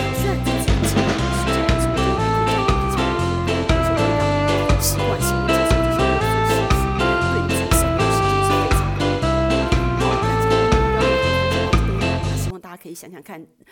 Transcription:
Already playing: fingered electric bass G1, tenor saxophone C4
0.17 fingered electric bass B1, closed hi-hat, cabasa
0.46 clean electric guitar C4 E4 G4, upright piano C4 E4 G4 C5, closed hi-hat, cabasa
0.68 fingered electric bass G1, kick, snare, cabasa
0.82 snare
0.96 upright piano C4 E4 G4 C5, clean electric guitar C4 E4 G4, snare, cabasa
1.07 snare
1.18 fingered electric bass C2, tenor saxophone F4, crash, cabasa
1.46 clean electric guitar C4 E4 A4, upright piano C4 E4 G4 A4, tenor saxophone E4, closed hi-hat, cabasa
1.69 fingered electric bass B1, kick, cross-stick, closed hi-hat, cabasa
1.96 fingered electric bass C2, clean electric guitar C4 E4 A4, upright piano C4 E4 G4 A4, tenor saxophone G4, closed hi-hat, cabasa
2.18 fingered electric bass A1, tenor saxophone A4, closed hi-hat, cabasa
2.46 clean electric guitar C4 G4 A4, upright piano C4 E4 G4 A4, closed hi-hat, cabasa
2.58 tenor saxophone G4
2.68 fingered electric bass C2, kick, cross-stick, closed hi-hat, cabasa
2.97 clean electric guitar C4 G4 A4, upright piano C4 E4 G4 A4, tenor saxophone F4, closed hi-hat, cabasa
3.19 fingered electric bass F1, closed hi-hat, cabasa
3.47 clean electric guitar C4 E4 A4, upright piano C4 E4 F4 A4, closed hi-hat, cabasa
3.69 fingered electric bass E1, tenor saxophone E4, kick, cross-stick, closed hi-hat, cabasa
3.97 fingered electric bass A1, clean electric guitar C4 E4 A4, upright piano C4 E4 F4 A4, tenor saxophone D4, closed hi-hat, cabasa
4.20 fingered electric bass G1, closed hi-hat, cabasa
4.48 clean electric guitar D4 F4 B4, upright piano D4 F4 G4 B4, closed hi-hat, cabasa
4.69 fingered electric bass G1, kick, cross-stick, closed hi-hat, cabasa
4.98 upright piano D4 F4 G4 B4, clean electric guitar D4 F4 B4, open hi-hat, cabasa
5.20 fingered electric bass C2, tenor saxophone F4, closed hi-hat, cabasa
5.48 clean electric guitar C4 E4 A4, upright piano E4 G4 A4 C5, tenor saxophone E4, closed hi-hat, cabasa
5.70 fingered electric bass B1, kick, cross-stick, closed hi-hat, cabasa
5.98 fingered electric bass C2, clean electric guitar C4 E4 A4, upright piano E4 G4 A4 C5, tenor saxophone G4, closed hi-hat, cabasa
6.21 fingered electric bass A1, tenor saxophone A4, closed hi-hat, cabasa
6.49 clean electric guitar C4 G4 A4, upright piano E4 G4 A4 C5, closed hi-hat, cabasa
6.54 tenor saxophone A4
6.61 tenor saxophone G4
6.70 fingered electric bass C2, kick, cross-stick, closed hi-hat, cabasa
6.99 clean electric guitar C4 G4 A4, upright piano E4 G4 A4 C5, tenor saxophone F4, closed hi-hat, cabasa
7.21 fingered electric bass F1, closed hi-hat, cabasa
7.49 clean electric guitar C4 E4 A4, upright piano E4 F4 A4 C5, closed hi-hat, cabasa
7.71 fingered electric bass E1, tenor saxophone E4, kick, cross-stick, closed hi-hat, cabasa
7.99 fingered electric bass A1, clean electric guitar C4 E4 A4, upright piano E4 F4 A4 C5, tenor saxophone G4, closed hi-hat, cabasa
8.21 fingered electric bass G1, closed hi-hat, cabasa
8.49 upright piano D4 F4 G4 B4, clean electric guitar D4 F4 B4, closed hi-hat, cabasa
8.71 fingered electric bass G1, kick, cross-stick, closed hi-hat, cabasa
8.99 upright piano D4 F4 G4 B4, clean electric guitar D4 F4 B4, closed hi-hat, cabasa
9.22 fingered electric bass C2, tenor saxophone E4, closed hi-hat, cabasa
9.49 clean electric guitar C4 E4 A4, upright piano E4 G4 A4 C5, closed hi-hat, cabasa
9.62 tenor saxophone F4
9.72 fingered electric bass B1, kick, cross-stick, closed hi-hat, cabasa
10.00 clean electric guitar C4 E4 A4, upright piano E4 G4 A4 C5, tenor saxophone G4, closed hi-hat, cabasa
10.11 cross-stick
10.22 fingered electric bass A1, tenor saxophone A4, closed hi-hat, cabasa
10.50 clean electric guitar C4 G4 A4, upright piano E4 G4 A4 C5, closed hi-hat, cabasa
10.72 fingered electric bass C2, kick, cross-stick, closed hi-hat, cabasa
10.99 clean electric guitar C4 G4 A4, upright piano E4 G4 A4 C5, tenor saxophone C5, cross-stick, closed hi-hat, cabasa
11.22 fingered electric bass F1, closed hi-hat, cabasa
11.51 clean electric guitar C4 E4 A4, upright piano E4 F4 A4 C5, closed hi-hat, cabasa
11.73 fingered electric bass A1, kick, cross-stick, closed hi-hat, cabasa
12.01 fingered electric bass F1, clean electric guitar C4 E4 A4, upright piano E4 F4 A4 C5, closed hi-hat, cabasa
12.23 fingered electric bass G1, closed hi-hat, cabasa

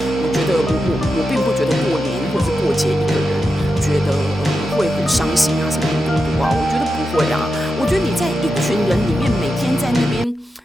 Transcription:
Already playing: distorted electric guitar C3 G3 C4, ambient pad D#4 A#4 G5 C6, overdriven electric guitar D#4 G4, soft synth lead A#4, clean electric guitar A#4
0.00 fingered electric bass C2, crash
0.33 distorted electric guitar C3 G3 C4, clean electric guitar G4, snare, crash
0.67 clean electric guitar A#4, soft synth lead D#5, kick, crash
0.86 kick
1.01 fingered electric bass C2, clean electric guitar C5, soft synth lead D5, kick, crash
1.36 distorted electric guitar C3 G3 C4, soft synth lead C5, crash
1.70 distorted electric guitar C3 G3 C4, clean electric guitar A#4, snare, crash
2.04 distorted electric guitar C4, clean electric guitar D5, crash
2.08 distorted electric guitar G3
2.24 snare
2.37 fingered electric bass G1, distorted electric guitar G2 D3, overdriven electric guitar A#3 D4, soft synth lead A#4, clean electric guitar A#4, ambient pad F5 G5 D6, kick, crash
2.41 distorted electric guitar G3, overdriven electric guitar G4
2.71 fingered electric bass G1, crash
3.06 distorted electric guitar G2 D3 G3, clean electric guitar G4, snare, crash
3.42 clean electric guitar A#4, kick, crash
3.59 kick
3.75 fingered electric bass G1, clean electric guitar C5, kick, crash
4.09 distorted electric guitar G2 D3 G3, crash
4.43 distorted electric guitar G2 D3 G3, clean electric guitar A#4, snare, crash
4.72 soft synth lead D5
4.78 distorted electric guitar D3 G3, clean electric guitar D5, crash
4.98 snare
5.06 soft synth lead D#5
5.12 fingered electric bass D#2, distorted electric guitar D#3 A#3 D#4, overdriven electric guitar G3 G4, clean electric guitar A#4, ambient pad A#4 D#5 D6, kick, crash
5.47 fingered electric bass D#2, crash
5.81 distorted electric guitar D#3 A#3 D#4, clean electric guitar G4, snare, crash
6.09 soft synth lead F5
6.16 clean electric guitar A#4, kick, crash
6.34 kick
6.44 soft synth lead G5
6.51 fingered electric bass D#2, clean electric guitar C5, kick, crash
6.82 distorted electric guitar D#3 A#3 D#4
6.86 crash
7.14 distorted electric guitar D#3, soft synth lead D#5
7.19 distorted electric guitar A#3 D#4, clean electric guitar A#4, snare, crash
7.53 distorted electric guitar A#3 D#4, clean electric guitar D6, crash
7.83 ambient pad A#4 F5 G#5, soft synth lead D5
7.87 fingered electric bass A#1, distorted electric guitar A#2 F3, overdriven electric guitar D3 D4 G#4, clean electric guitar A#4, kick, crash
7.91 distorted electric guitar A#3
8.19 fingered electric bass A#1, crash
8.55 distorted electric guitar A#2 F3 A#3, clean electric guitar G#4, snare, crash
8.90 clean electric guitar A#4, kick, crash
9.09 kick
9.22 fingered electric bass A#1, clean electric guitar C5, soft synth lead D5
9.26 kick, crash
9.59 distorted electric guitar A#2 F3 A#3, crash
9.93 distorted electric guitar A#2 F3 A#3, clean electric guitar A#4, snare, crash
10.12 fingered electric bass G#1

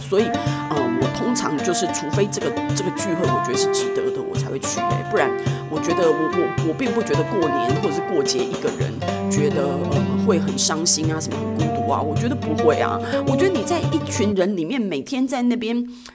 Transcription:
0.18 clarinet A#3, oud A#3, riq, darbuka tek
0.32 clarinet D4, oud D4
0.38 clarinet E4
0.44 clarinet D4, riq, darbuka dum
0.60 riq
0.71 clarinet E4, riq, darbuka ka
0.77 oud E4
0.89 darbuka ka
1.00 clarinet D4, riq, darbuka dum
1.05 oud D4
1.57 clarinet A#3, oud A#3, riq, darbuka tek
1.84 clarinet D4, riq, darbuka ka
1.89 oud D4
2.13 riq, darbuka dum
2.39 clarinet A#3, oud A#3, riq, darbuka tek
2.53 clarinet D4
2.57 oud D4
2.69 riq, darbuka dum
2.83 riq
2.96 clarinet E4, oud E4, riq, darbuka ka
3.11 darbuka ka
3.23 clarinet F4, riq, darbuka dum
3.28 oud F4
3.53 clarinet G4, oud G4
3.79 riq, darbuka tek
4.08 riq, darbuka ka
4.35 riq, darbuka dum
4.62 clarinet D4, oud D4, riq, darbuka tek
4.76 clarinet F4, oud F4
4.90 riq, darbuka dum
5.05 riq
5.17 oud G4, clarinet G4, darbuka ka
5.34 darbuka ka
5.46 riq, darbuka dum
5.75 clarinet D4, oud D4
5.89 clarinet F4, oud F4
6.02 riq, darbuka tek
6.30 clarinet G4, oud G4, riq, darbuka ka
6.58 riq, darbuka dum
6.86 oud A#3, clarinet A#3, riq, darbuka tek
7.01 oud D4
7.12 clarinet E4, oud E4, riq, darbuka dum
7.27 riq, darbuka ka
7.41 clarinet F4, oud F4, riq, darbuka ka
7.55 riq, darbuka ka
7.68 clarinet G4, oud G4, riq, darbuka dum
7.76 oud A4
7.82 clarinet G4, oud G4
8.25 riq, darbuka tek
8.39 riq, darbuka ka
8.53 riq, darbuka tek
8.67 riq, darbuka ka
8.80 cello section G2, riq, darbuka dum
9.02 oud F3
9.08 oud G3, riq, darbuka tek
9.36 riq, darbuka dum
9.50 oud F3
9.65 riq
9.84 oud A3
9.92 oud G3, riq, darbuka dum
10.48 riq, darbuka tek
10.76 riq
11.03 riq, darbuka dum
11.31 oud A3, riq, darbuka tek
11.59 oud A#3, riq, darbuka dum
11.88 riq
12.16 riq, darbuka dum
12.42 oud A3
12.58 oud A#3
12.72 riq, darbuka tek
13.00 riq
13.12 oud C#4
13.27 cello section G2, riq, darbuka dum
13.40 oud D4
13.48 oud D4
13.55 oud D4, riq, darbuka tek
13.62 oud D4
13.70 oud D4
13.76 oud D4
13.83 oud D4, riq, darbuka dum
13.92 oud D4
14.00 oud D4
14.08 oud D4, riq
14.15 oud D4
14.23 oud D4

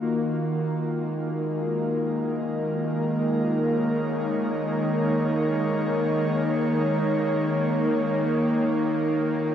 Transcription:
Already playing: analog synth pad D#3 A#3 F4 F#4, synth drone D#3 A#3
0.88 analog synth pad G#3
1.25 analog synth pad A#4
2.01 analog synth pad D#4
3.53 analog synth pad C#5
8.23 analog synth pad D#3
8.80 analog synth pad A#3
9.30 analog synth pad F4

